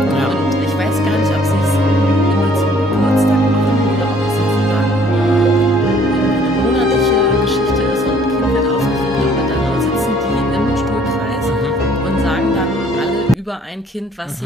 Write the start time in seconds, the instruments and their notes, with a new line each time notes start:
Already playing: clarinet C#5
0.06 double bass section G1, cello section G2, grand piano G2, bassoon D#3, french horn section C#4, violin section A#4 C#5 F5, viola section A#4, oboe D#5, flute section A#5
0.24 grand piano C#4
0.43 french horn section C4, grand piano D#4, violin section C5
0.61 grand piano C#4, french horn section C#4, violin section C#5
0.80 grand piano D#4, french horn section D#4, viola section G4, violin section C5 D#5
0.98 grand piano C#4
1.15 viola section C5, grand piano C#5
1.33 grand piano C#4
1.50 grand piano G2, french horn section C#4, violin section A#4 C#5
1.69 grand piano G3
1.86 grand piano G#3
2.04 grand piano C#4, violin section D#5
2.09 french horn section D#4
2.21 grand piano D#4, french horn section F4, viola section A#4, violin section A#4 F5
2.33 french horn section G4, violin section G5
2.38 grand piano C#4, french horn section G#4, violin section G#5
2.49 french horn section G4, violin section G5
2.56 french horn section F4, grand piano C#5, violin section F5
2.64 french horn section D#4, violin section D#5
2.74 french horn section C4, grand piano C#4, violin section C5
2.84 french horn section C#4, violin section C#5
2.92 double bass section G#1, grand piano G#2, cello section G#2, french horn section C4, viola section G#4, violin section C5 D#5, clarinet C5, flute section G#5
3.11 grand piano C4
3.29 grand piano C#4, viola section G4, violin section G#4
3.47 grand piano C4
3.64 french horn section A#3, grand piano C#4, viola section G#4, violin section A#4 F5
3.82 french horn section G3, grand piano C4, violin section G4
4.00 french horn section G#3, violin section G#4, grand piano C5
4.18 grand piano C4
4.37 grand piano D#3, viola section C5
4.55 grand piano C4
4.73 grand piano C#4
4.91 grand piano C4
5.08 grand piano C#4, french horn section F4, violin section G#4 D#5 F5, viola section A#4
5.27 grand piano C4
5.45 viola section G#4, grand piano C5
5.65 grand piano C4
5.82 grand piano C2, double bass section C2, cello section C2, bassoon D#3, french horn section D#4, violin section C5 D#5, oboe D#5
6.02 grand piano C4
6.20 cello section C2, double bass section C2, grand piano C#4, violin section C5 D#5
6.39 grand piano C4
6.56 cello section C2, double bass section C2, grand piano C#4, french horn section G4, violin section C5 D#5 G5
6.74 grand piano C4
6.92 cello section C2, double bass section C2, grand piano C5, violin section C5 D#5
7.10 grand piano C4
7.30 cello section C2, grand piano C2, double bass section C2, french horn section G#4, viola section G#4, violin section C5 D#5 G#5
7.49 grand piano C3
7.67 cello section C2, double bass section C2, grand piano C#3, violin section C5 D#5, viola section C5
7.86 grand piano C4
8.04 cello section C2, double bass section C2, grand piano C#4, viola section D#4, violin section C5 D#5
8.24 grand piano C4
8.42 cello section C2, double bass section C2, french horn section A#4, violin section C5 D#5 A#5, grand piano C5
8.61 grand piano C4
8.79 grand piano C#2, cello section C#2, double bass section C#2, bassoon F3, viola section F4, french horn section G#4, violin section A#4 F5 G#5, oboe C#5, flute section A#5
8.98 grand piano A#3
9.16 cello section C#2, double bass section C#2, grand piano C4, french horn section G4, violin section A#4 F5 G5
9.34 grand piano A#3, french horn section D#4, violin section D#5
9.53 cello section C#2, double bass section C#2, grand piano C4, french horn section F4, viola section G#4, violin section A#4 F5, clarinet A#4
9.73 grand piano A#3, french horn section D#4, violin section D#5
9.90 cello section C#2, double bass section C#2, french horn section F4, grand piano A#4, violin section A#4 F5
10.11 grand piano A#3
10.28 cello section C#2, double bass section C#2, grand piano C#2, french horn section C#4, violin section A#4 C#5 F5
10.47 grand piano G#2
10.66 cello section C#2, double bass section C#2, grand piano A#2, violin section A#4 F5
10.84 grand piano A#3
11.02 cello section C#2, double bass section C#2, grand piano C4, viola section A#4, violin section A#4 F5
11.22 grand piano A#3
11.40 cello section C#2, double bass section C#2, grand piano A#4, violin section A#4 F5
11.60 grand piano A#3
11.77 cello section C#2, double bass section C#2, grand piano C#2, bassoon E3, french horn section G#3, violin section G#4 A#4 E5, viola section C#5
11.97 grand piano A#3, french horn section C4, violin section C5
12.16 cello section C#2, double bass section C#2, grand piano C4, french horn section C#4, violin section A#4 C#5 E5
12.34 grand piano A#3, french horn section E4, violin section E5
12.53 cello section C#2, double bass section C#2, grand piano C4, french horn section F4, violin section A#4 E5 F5, viola section A#4
12.72 grand piano A#3
12.91 cello section C#2, double bass section C#2, viola section G#4, grand piano A#4, violin section A#4 E5
13.11 grand piano A#3
13.28 grand piano D#2, cello section D#2, double bass section D#2, timpani D#3, bassoon D#3, french horn section D#4, clarinet C5, violin section C5 D#5 G#5, oboe D#5, flute section G#5